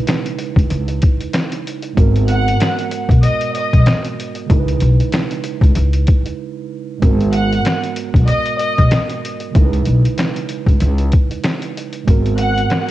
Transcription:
0.00 1.91 C#3 medium
0.00 1.92 G#3 medium
0.00 1.93 D#4 medium
0.00 1.94 E4 medium
0.00 1.98 B4 medium
0.07 snare loud
0.07 closed hi-hat loud
0.26 closed hi-hat soft
0.39 closed hi-hat medium
0.56 0.69 C#2 loud
0.56 kick loud
0.56 closed hi-hat medium
0.70 0.99 C#2 loud
0.70 closed hi-hat medium
0.88 closed hi-hat medium
1.02 kick loud
1.02 closed hi-hat medium
1.20 closed hi-hat medium
1.33 snare loud
1.33 snare medium
1.33 closed hi-hat medium
1.52 closed hi-hat medium
1.67 closed hi-hat medium
1.82 closed hi-hat medium
1.93 4.43 G#2 medium
1.93 4.44 G#3 medium
1.93 4.45 B3 medium
1.97 2.53 G#1 loud
1.97 4.46 F#4 medium
1.97 4.47 A#4 medium
1.97 kick loud
1.97 closed hi-hat medium
2.16 closed hi-hat soft
2.28 2.75 F#5 medium
2.28 2.75 F#6 medium
2.28 closed hi-hat medium
2.48 closed hi-hat medium
2.60 snare loud
2.60 closed hi-hat loud
2.79 closed hi-hat medium
2.91 closed hi-hat medium
3.09 3.21 B1 loud
3.09 kick medium
3.09 closed hi-hat medium
3.23 3.52 D#5 medium
3.23 3.52 D#6 medium
3.23 closed hi-hat medium
3.41 closed hi-hat medium
3.55 3.84 D#5 medium
3.55 3.84 D#6 medium
3.55 closed hi-hat medium
3.73 3.85 B1 medium
3.73 kick medium
3.73 closed hi-hat medium
3.86 snare loud
3.86 snare medium
3.86 closed hi-hat medium
4.04 closed hi-hat medium
4.20 closed hi-hat medium
4.35 closed hi-hat medium
4.46 6.96 C#3 medium
4.46 6.97 G#3 medium
4.46 6.98 D#4 medium
4.50 4.78 C#2 loud
4.50 6.99 E4 medium
4.50 4.59 A#4 medium
4.50 kick loud
4.50 closed hi-hat medium
4.60 7.03 B4 medium
4.68 closed hi-hat soft
4.80 4.97 B1 loud
4.80 closed hi-hat medium
5.00 closed hi-hat medium
5.12 snare loud
5.12 closed hi-hat loud
5.31 closed hi-hat medium
5.44 closed hi-hat medium
5.61 5.74 C#2 loud
5.61 kick loud
5.61 closed hi-hat medium
5.75 6.04 C#2 loud
5.75 closed hi-hat medium
5.93 closed hi-hat medium
6.07 kick loud
6.07 closed hi-hat medium
6.26 closed hi-hat medium
6.98 9.49 G#2 medium
6.98 9.50 G#3 medium
6.98 9.51 B3 medium
7.02 7.58 G#1 loud
7.02 9.51 F#4 medium
7.02 9.52 A#4 medium
7.02 kick loud
7.02 closed hi-hat medium
7.21 closed hi-hat soft
7.33 7.80 F#5 medium
7.33 7.81 F#6 medium
7.33 closed hi-hat medium
7.53 closed hi-hat soft
7.65 snare loud
7.65 snare medium
7.65 closed hi-hat medium
7.84 closed hi-hat medium
7.96 closed hi-hat medium
8.14 8.27 B1 medium
8.14 kick medium
8.14 closed hi-hat medium
8.28 8.57 D#5 medium
8.28 8.57 D#6 medium
8.28 closed hi-hat medium
8.46 closed hi-hat medium
8.59 8.88 D#5 medium
8.59 8.89 D#6 medium
8.59 closed hi-hat medium
8.78 8.90 B1 medium
8.78 kick medium
8.78 closed hi-hat medium
8.91 snare loud
8.91 snare medium
8.91 closed hi-hat medium
9.09 closed hi-hat medium
9.25 closed hi-hat medium
9.40 closed hi-hat medium
9.51 12.02 C#3 medium
9.51 12.03 G#3 medium
9.51 12.03 D#4 medium
9.51 kick loud
9.51 closed hi-hat medium
9.55 9.83 C#2 loud
9.55 12.04 E4 medium
9.55 9.64 A#4 medium
9.65 12.09 B4 medium
9.73 closed hi-hat soft
9.85 10.02 B1 medium
9.85 closed hi-hat medium
10.05 closed hi-hat medium
10.18 snare loud
10.18 snare medium
10.18 closed hi-hat medium
10.36 closed hi-hat soft
10.49 closed hi-hat medium
10.66 10.79 C#2 loud
10.66 kick medium
10.66 closed hi-hat medium
10.80 11.09 C#2 loud
10.80 closed hi-hat medium
10.98 closed hi-hat medium
11.12 kick loud
11.12 closed hi-hat medium
11.31 closed hi-hat medium
11.44 snare loud
11.44 snare medium
11.44 closed hi-hat medium
11.62 closed hi-hat medium
11.77 closed hi-hat medium
11.93 closed hi-hat medium
12.03 12.91 G#2 medium
12.03 12.91 G#3 medium
12.03 12.91 B3 medium
12.07 12.63 G#1 loud
12.07 12.91 F#4 medium
12.07 12.91 A#4 medium
12.07 kick loud
12.07 closed hi-hat medium
12.26 closed hi-hat soft
12.38 12.85 F#5 medium
12.38 12.86 F#6 medium
12.38 closed hi-hat medium
12.58 closed hi-hat soft
12.70 snare loud
12.70 snare medium
12.70 closed hi-hat medium

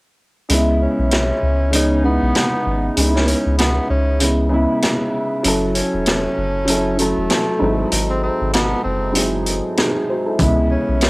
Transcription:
0.49 0.87 C#2 loud
0.49 1.52 C#3 medium
0.49 1.53 G#3 medium
0.49 1.53 B3 medium
0.49 closed hi-hat medium
0.53 1.54 E4 loud
0.82 2.01 C#4 medium
0.99 1.32 B1 medium
1.11 cross-stick medium
1.11 snare loud
1.11 closed hi-hat medium
1.43 2.19 C#2 loud
1.71 1.98 C#3 medium
1.71 1.99 G#3 medium
1.71 2.00 B3 medium
1.71 closed hi-hat medium
1.75 2.01 D#4 loud
2.02 2.82 C#3 medium
2.02 2.83 G#3 medium
2.02 2.93 B3 medium
2.02 2.83 B3 medium
2.07 2.84 E4 medium
2.22 2.32 B1 medium
2.35 cross-stick medium
2.35 snare loud
2.35 closed hi-hat medium
2.66 2.90 G#1 medium
2.96 3.34 C#2 loud
2.96 3.99 C#3 medium
2.96 4.00 G#3 medium
2.96 4.01 B3 medium
2.96 closed hi-hat medium
3.00 3.06 D#4 medium
3.07 4.05 E4 medium
3.15 3.26 C#4 medium
3.15 snare soft
3.27 3.55 C#4 medium
3.27 closed hi-hat medium
3.46 3.79 C#2 medium
3.58 3.87 B3 medium
3.58 cross-stick medium
3.58 snare loud
3.58 closed hi-hat medium
3.90 4.66 C#2 medium
3.90 4.36 C#4 medium
4.19 4.46 C#3 medium
4.19 4.47 G#3 medium
4.19 4.48 B3 medium
4.19 closed hi-hat medium
4.24 4.49 E4 medium
4.49 5.29 C#3 loud
4.49 5.30 G#3 medium
4.49 5.30 B3 medium
4.54 5.31 E4 loud
4.82 cross-stick medium
4.82 snare loud
4.82 closed hi-hat medium
5.43 5.82 F#1 loud
5.43 6.47 F#3 medium
5.43 6.47 C#4 medium
5.43 6.48 E4 medium
5.43 closed hi-hat medium
5.48 6.49 A4 medium
5.74 6.95 C#4 medium
5.74 closed hi-hat medium
5.94 6.27 E1 medium
6.06 cross-stick medium
6.06 snare loud
6.06 closed hi-hat medium
6.38 7.13 F#1 loud
6.65 6.93 F#3 medium
6.65 6.94 C#4 medium
6.65 6.95 E4 medium
6.65 closed hi-hat medium
6.70 6.95 A4 medium
6.97 7.59 F#3 medium
6.97 7.88 A3 medium
6.97 7.61 C#4 medium
6.97 7.61 E4 medium
6.97 closed hi-hat medium
7.02 7.62 A4 medium
7.17 7.27 E1 medium
7.30 cross-stick medium
7.30 snare loud
7.30 closed hi-hat medium
7.59 7.85 G#1 loud
7.59 8.63 G#2 medium
7.59 8.63 F#3 medium
7.59 8.64 C4 medium
7.59 8.65 E4 medium
7.64 8.65 A4 medium
7.92 8.29 G#1 loud
7.92 closed hi-hat medium
8.10 8.21 C4 medium
8.23 8.51 C4 medium
8.41 8.74 G#1 medium
8.53 8.82 B3 medium
8.53 cross-stick medium
8.53 snare loud
8.53 closed hi-hat medium
8.84 9.61 F#1 medium
8.84 9.30 C4 medium
9.12 9.40 G#2 medium
9.12 9.41 F#3 medium
9.12 9.41 C4 medium
9.12 9.42 E4 medium
9.12 closed hi-hat medium
9.17 9.43 G#4 medium
9.46 closed hi-hat medium
9.77 10.07 D#4 medium
9.77 10.07 G#4 medium
9.77 cross-stick medium
9.77 snare loud
9.77 closed hi-hat medium
10.09 10.27 F#4 medium
10.09 10.26 C5 medium
10.26 10.41 E4 medium
10.26 10.56 A4 medium
10.38 10.76 C#2 loud
10.38 11.10 C#3 medium
10.38 11.10 G#3 medium
10.38 11.10 B3 medium
10.38 kick loud
10.38 closed hi-hat medium
10.43 11.10 E4 loud
10.71 11.10 C#4 medium
10.89 11.10 B1 medium
11.01 cross-stick medium
11.01 snare loud
11.01 closed hi-hat medium

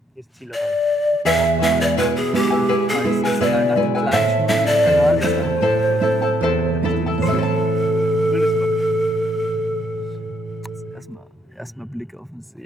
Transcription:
0.54 1.21 D5 medium
1.25 1.95 E2 medium
1.25 1.60 E4 medium
1.25 1.61 G#4 medium
1.25 1.60 B4 medium
1.25 1.59 E5 medium
1.25 1.61 G#5 medium
1.60 2.19 G#3 soft
1.60 2.19 B3 soft
1.60 1.79 E4 medium
1.60 2.19 E4 soft
1.60 1.79 B4 medium
1.60 1.79 E5 soft
1.60 1.82 E5 medium
1.60 1.78 G#5 medium
1.80 1.96 E4 soft
1.80 1.97 B4 soft
1.80 1.97 D5 medium
1.80 1.97 G#5 soft
1.97 2.67 B2 medium
1.97 2.32 E4 medium
1.97 2.33 G#4 medium
1.97 2.14 B4 medium
1.97 2.33 B4 medium
1.97 2.32 E5 medium
1.97 2.34 G#5 medium
2.16 2.36 G#4 medium
2.33 2.91 G#3 soft
2.33 2.91 B3 soft
2.33 2.91 E4 soft
2.33 2.51 E4 medium
2.33 2.90 G4 medium
2.33 2.50 B4 medium
2.33 2.51 E5 soft
2.33 2.49 G#5 medium
2.50 2.68 E4 soft
2.50 2.68 B4 soft
2.50 2.68 G#5 soft
2.68 3.39 B2 medium
2.68 3.04 E4 medium
2.68 3.05 G#4 medium
2.68 3.04 B4 medium
2.68 3.03 E5 medium
2.68 3.04 G#5 medium
2.89 3.26 G#4 medium
3.04 3.62 G#3 soft
3.04 3.62 B3 soft
3.04 3.63 E4 soft
3.04 3.23 E4 medium
3.04 3.23 B4 medium
3.04 3.23 E5 medium
3.04 3.22 G#5 medium
3.24 3.40 E4 soft
3.24 3.40 B4 soft
3.24 3.43 B4 medium
3.24 3.40 G#5 soft
3.41 4.11 B2 medium
3.41 3.76 E4 medium
3.41 3.77 G#4 medium
3.41 3.76 B4 medium
3.41 3.84 D5 medium
3.41 3.75 E5 medium
3.41 3.76 G#5 medium
3.76 4.06 G#3 soft
3.76 4.06 B3 soft
3.76 4.06 E4 soft
3.76 3.95 E4 soft
3.76 3.94 B4 soft
3.76 3.95 E5 soft
3.76 3.94 G#5 medium
3.95 4.12 E4 soft
3.95 4.13 B4 soft
3.95 4.13 G#5 soft
4.12 4.84 A2 medium
4.12 4.47 E4 medium
4.12 4.48 A4 medium
4.12 4.49 C5 medium
4.12 4.46 E5 medium
4.12 4.47 E5 medium
4.12 4.48 A5 medium
4.48 5.08 A3 soft
4.48 5.09 C4 soft
4.48 4.67 E4 soft
4.48 5.09 E4 soft
4.48 4.67 A4 medium
4.48 4.68 E5 medium
4.48 4.67 E5 soft
4.48 4.66 A5 medium
4.66 4.85 E4 soft
4.66 4.86 A4 soft
4.66 5.23 D5 medium
4.66 4.86 A5 soft
4.85 5.59 E2 medium
4.85 5.23 E4 medium
4.85 5.23 A4 medium
4.85 5.23 C5 medium
4.85 5.22 E5 medium
4.85 5.24 A5 medium
5.21 5.54 A3 soft
5.21 5.54 C4 soft
5.21 5.54 E4 soft
5.21 5.43 E4 soft
5.21 5.43 A4 medium
5.21 6.82 C5 medium
5.21 5.43 E5 soft
5.21 5.42 A5 medium
5.43 5.62 E4 soft
5.43 5.62 A4 soft
5.43 5.62 A5 soft
5.61 6.39 A2 medium
5.61 6.01 E4 medium
5.61 6.01 A4 medium
5.61 6.01 C5 medium
5.61 6.01 E5 medium
5.61 6.01 A5 medium
6.00 6.67 A3 soft
6.00 6.67 C4 soft
6.00 6.67 E4 soft
6.00 6.22 E4 medium
6.00 6.21 A4 medium
6.00 6.21 E5 soft
6.00 6.20 A5 medium
6.22 6.42 E4 soft
6.22 6.42 A4 soft
6.22 6.42 A5 soft
6.41 7.25 E2 medium
6.41 6.84 E4 medium
6.41 6.84 A4 medium
6.41 6.84 C5 medium
6.41 6.83 E5 medium
6.41 6.84 A5 medium
6.83 7.18 A3 soft
6.83 7.19 C4 soft
6.83 7.19 E4 soft
6.83 7.06 E4 medium
6.83 7.06 A4 medium
6.83 7.06 E5 medium
6.83 7.05 A5 medium
7.06 7.29 E4 soft
7.06 7.28 A4 soft
7.06 7.28 A5 medium
7.18 10.90 A2 soft
7.22 10.95 E3 soft
7.22 10.98 A4 medium
7.22 10.99 C5 medium
7.27 10.99 A3 soft
7.27 7.42 E5 medium
7.32 11.04 C4 soft
7.32 11.10 E4 medium
7.36 11.08 E4 medium
7.36 11.15 A4 medium
7.43 11.19 A5 medium

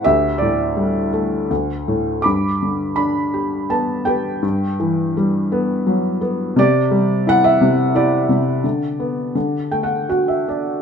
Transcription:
0.04 1.46 D2 medium
0.04 1.08 G4 medium
0.04 0.41 E5 medium
0.38 1.47 A2 soft
0.38 1.07 D5 medium
0.77 1.48 G3 medium
1.13 1.49 A3 soft
1.50 2.22 D2 soft
1.88 2.24 A2 soft
2.22 4.40 G2 medium
2.22 2.94 B5 medium
2.22 2.98 D6 medium
2.62 4.03 D3 soft
2.96 4.40 D4 soft
2.96 3.71 B5 medium
3.34 4.05 G4 soft
3.70 4.41 B3 medium
3.70 4.04 A5 medium
4.05 4.42 G4 soft
4.05 5.13 B4 soft
4.05 4.76 G5 medium
4.42 6.53 G2 medium
4.80 6.17 E3 medium
5.17 6.53 G3 medium
5.52 6.20 B3 medium
5.87 6.55 F#3 medium
6.21 6.56 B3 medium
6.56 7.60 C3 medium
6.56 7.58 G4 medium
6.56 7.30 D5 loud
6.91 8.25 G3 medium
7.27 7.93 E4 medium
7.27 7.46 F#5 loud
7.44 7.97 E5 medium
7.61 8.27 C3 medium
7.95 8.62 E4 medium
7.95 10.07 G4 medium
7.95 10.06 D5 medium
8.29 8.63 C3 soft
8.64 9.33 D3 medium
9.00 9.34 B3 soft
9.35 10.81 D3 medium
9.72 10.81 A3 soft
9.72 9.83 G5 medium
9.83 10.08 F#5 medium
10.09 10.81 F#4 soft
10.09 10.28 F#5 medium
10.28 10.46 E5 soft
10.48 10.81 D4 soft
10.48 10.81 D5 soft

